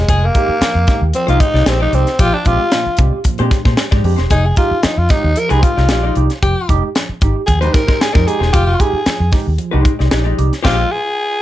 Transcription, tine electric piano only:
0.09 0.22 F3 medium
0.35 0.48 G#3 loud
0.35 0.48 D#4 medium
0.35 0.49 G4 loud
0.50 0.54 D#4 soft
0.50 0.54 G4 soft
0.62 0.75 F3 medium
0.88 1.01 G#3 medium
0.88 1.01 D#4 medium
0.88 1.01 G4 medium
1.02 1.07 D#4 soft
1.02 1.07 G4 soft
1.14 1.28 F3 medium
1.29 1.40 G#3 medium
1.29 1.40 D#4 medium
1.29 1.40 G4 medium
1.41 1.46 D#4 soft
1.41 1.47 G4 soft
1.67 1.80 D#4 medium
1.67 1.81 G4 medium
1.82 1.93 F3 medium
1.94 2.07 D#4 medium
1.94 2.07 G4 medium
2.20 2.34 A#2 medium
2.20 2.33 F3 medium
2.47 2.60 G#3 medium
2.47 2.60 C4 medium
2.47 2.60 D4 medium
2.47 2.60 G4 loud
2.61 2.66 D4 soft
2.61 2.66 G4 soft
2.73 2.86 A#2 medium
2.73 2.86 F3 medium
2.99 3.13 G#3 medium
2.99 3.12 C4 medium
2.99 3.12 D4 medium
2.99 3.12 G4 medium
3.13 3.18 D4 soft
3.13 3.18 G4 soft
3.25 3.39 A#2 medium
3.25 3.39 F3 medium
3.39 3.51 G#3 medium
3.39 3.51 C4 medium
3.39 3.51 D4 medium
3.39 3.51 G4 medium
3.52 3.57 D4 soft
3.52 3.57 G4 soft
3.79 3.84 D4 soft
3.79 3.84 G4 soft
3.92 4.04 A#2 medium
3.92 4.04 F3 medium
4.04 4.18 G#3 medium
4.04 4.18 C4 medium
4.04 4.18 D4 medium
4.04 4.18 G4 medium
4.31 4.44 F3 medium
4.57 4.71 G#3 medium
4.57 4.70 D#4 medium
4.57 4.71 G4 medium
4.71 4.76 D#4 soft
4.71 4.77 G4 soft
4.84 4.97 F3 medium
5.10 5.24 G#3 medium
5.10 5.24 D#4 medium
5.10 5.24 G4 medium
5.25 5.30 D#4 soft
5.25 5.30 G4 soft
5.37 5.50 F3 medium
5.51 5.63 G#3 medium
5.51 5.63 D#4 medium
5.51 5.63 G4 medium
5.64 5.69 D#4 soft
5.64 5.69 G4 soft
5.90 6.03 D#4 medium
5.90 6.04 G4 medium
6.04 6.16 F3 medium
6.17 6.30 D#4 medium
6.17 6.30 G4 medium
6.43 6.56 F3 medium
6.69 6.82 G#3 medium
6.69 6.83 D#4 medium
6.69 6.83 G4 loud
6.84 6.88 D#4 soft
6.84 6.88 G4 soft
6.96 7.09 F3 medium
7.22 7.35 G#3 medium
7.22 7.35 D#4 medium
7.22 7.35 G4 medium
7.36 7.41 D#4 soft
7.36 7.41 G4 soft
7.49 7.62 F3 medium
7.62 7.74 G#3 medium
7.62 7.74 D#4 medium
7.62 7.74 G4 medium
7.75 7.80 D#4 soft
7.75 7.80 G4 soft
8.01 8.06 D#4 soft
8.01 8.06 G4 soft
8.15 8.27 F3 medium
8.27 8.40 G#3 medium
8.27 8.41 D#4 medium
8.27 8.41 G4 medium
8.53 8.67 F3 medium
8.79 8.93 G#3 medium
8.79 8.93 D#4 medium
8.79 8.93 G4 loud
8.94 8.99 D#4 soft
8.94 8.99 G4 soft
9.06 9.20 F3 medium
9.32 9.46 G#3 medium
9.32 9.45 D#4 medium
9.32 9.46 G4 medium
9.47 9.52 D#4 soft
9.47 9.52 G4 soft
9.59 9.72 F3 medium
9.72 9.85 G#3 medium
9.72 9.84 D#4 medium
9.72 9.84 G4 medium
9.85 9.91 D#4 soft
9.85 9.91 G4 soft
10.11 10.25 D#4 medium
10.11 10.25 G4 medium
10.26 10.38 F3 medium
10.38 10.52 D#4 medium
10.38 10.52 G4 medium
10.64 10.83 A#2 medium
10.64 10.83 F3 loud

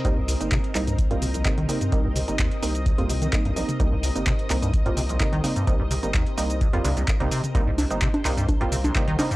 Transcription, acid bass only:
0.05 0.12 C2 loud
0.17 0.21 G2 medium
0.28 0.35 C2 medium
0.52 0.58 C3 loud
0.75 0.82 C2 medium
0.87 0.97 G2 medium
1.11 1.15 G2 medium
1.22 1.26 C3 medium
1.34 1.43 A#1 medium
1.58 1.67 D#3 loud
1.81 1.90 G2 medium
1.92 1.99 C2 medium
2.05 2.08 G2 medium
2.16 2.20 C3 medium
2.39 2.49 D#2 medium
2.86 2.93 C2 medium
2.98 3.04 F2 medium
3.09 3.14 C3 medium
3.22 3.28 D#3 medium
3.45 3.51 G2 medium
3.56 3.63 A#1 medium
3.80 3.87 C2 loud
3.92 3.96 G2 medium
4.03 4.10 C2 medium
4.27 4.33 C3 loud
4.50 4.57 C2 medium
4.62 4.72 G2 medium
4.86 4.90 G2 medium
4.97 5.01 C3 medium
5.09 5.18 A#1 medium
5.33 5.42 D#3 loud
5.56 5.65 G2 medium
5.67 5.74 C2 medium
5.80 5.83 G2 medium
5.91 5.95 C3 medium
6.14 6.24 D#2 medium
6.61 6.68 C2 medium
6.73 6.79 F2 medium
6.84 6.91 C2 medium
6.97 7.03 C2 medium
7.20 7.29 C2 medium
7.31 7.41 C3 medium
7.55 7.62 C2 loud
7.67 7.71 G2 medium
7.78 7.85 C2 medium
8.02 8.08 C3 loud
8.25 8.32 C2 medium
8.37 8.47 G2 medium
8.61 8.64 G2 medium
8.72 8.76 C3 medium
8.84 8.93 A#1 medium
9.08 9.17 D#3 loud
9.31 9.36 G2 medium

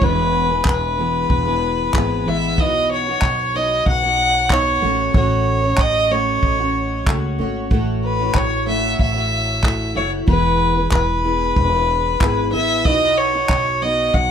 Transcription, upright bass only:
0.02 0.62 E1 medium
0.65 1.26 E1 medium
1.30 1.90 E1 medium
1.94 2.23 G#1 medium
2.26 2.58 A1 medium
2.58 3.18 B1 medium
3.22 3.82 B1 medium
3.86 4.78 B1 medium
4.82 5.12 A1 medium
5.14 5.75 A1 loud
5.78 6.38 A1 medium
6.43 7.07 A1 medium
7.07 7.36 C#2 medium
7.39 7.69 G#1 medium
7.71 8.31 A1 medium
8.35 8.95 A1 medium
8.99 9.92 A1 medium
9.96 10.25 F#1 medium
10.28 10.88 E1 medium
10.92 11.52 E1 medium
11.56 12.17 E1 medium
12.21 12.50 G#1 medium
12.53 12.85 A1 medium
12.85 13.45 B1 medium
13.49 14.10 B1 medium
14.14 14.31 B1 loud

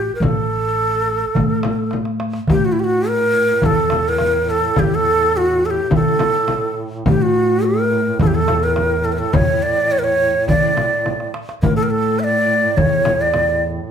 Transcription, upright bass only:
0.20 1.22 A1 medium
1.36 2.36 A2 medium
2.50 3.50 A2 medium
3.64 4.64 E2 medium
4.77 5.78 E2 medium
5.91 6.17 C#3 medium
7.06 8.07 A2 medium
8.19 9.21 E2 medium
9.34 10.35 E2 medium
10.48 10.73 C#3 medium
11.62 12.64 A2 medium
12.77 13.78 E2 medium

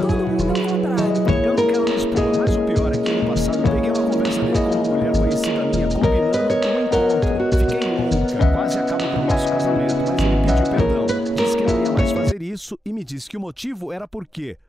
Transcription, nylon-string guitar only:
0.09 0.94 G#4 medium
1.29 1.56 C#5 loud
1.58 2.13 A#4 medium
2.17 2.47 G#4 medium
2.48 3.33 G#4 medium
6.03 6.31 A#4 loud
6.34 6.49 B4 loud
6.50 6.92 C#5 loud
6.92 7.20 A#4 medium
7.22 7.39 G#4 loud
7.39 7.51 F#4 medium
7.52 8.07 F#4 medium
10.79 11.09 A#4 loud
11.09 11.17 B4 loud
11.39 11.94 A#4 loud
11.98 12.15 C#5 loud
12.16 12.32 C#5 medium

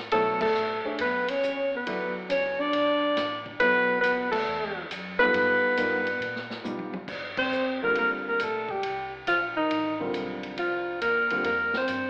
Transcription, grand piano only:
0.12 0.38 F#3 medium
0.12 0.39 B3 medium
0.12 0.39 E4 medium
0.12 0.39 A4 medium
0.12 0.39 C#5 medium
0.84 0.97 A3 medium
0.84 0.98 D4 medium
0.84 0.98 G#4 medium
0.84 0.98 C#5 medium
0.84 0.98 E5 medium
1.87 3.08 F#3 medium
1.87 3.09 B3 medium
1.87 3.08 E4 medium
1.87 3.08 A4 medium
1.87 3.09 D5 medium
3.61 4.27 F#3 medium
3.61 4.27 B3 medium
3.61 4.27 E4 medium
3.61 4.28 A4 medium
3.61 4.28 C#5 medium
5.20 5.75 G3 medium
5.20 5.75 B3 medium
5.20 5.75 D#4 medium
5.20 5.75 F4 medium
5.20 5.75 A4 medium
5.78 6.04 G3 medium
5.78 6.04 B3 medium
5.78 6.04 D#4 medium
5.78 6.04 F4 medium
5.78 6.04 A#4 medium
6.64 6.91 G3 medium
6.64 6.91 B3 medium
6.64 6.91 D#4 medium
6.64 6.91 F4 medium
6.64 6.91 G4 medium
7.82 8.37 D3 medium
7.82 8.37 G3 medium
7.82 8.37 C4 medium
7.82 8.37 F4 medium
7.82 8.37 A#4 medium
10.00 10.55 D3 medium
10.00 10.55 G3 medium
10.00 10.55 C4 medium
10.00 10.55 F4 medium
10.00 10.55 A#4 medium
11.31 11.44 D3 medium
11.31 11.44 G3 medium
11.31 11.44 C4 medium
11.31 11.44 F4 medium
11.31 11.44 A#4 medium

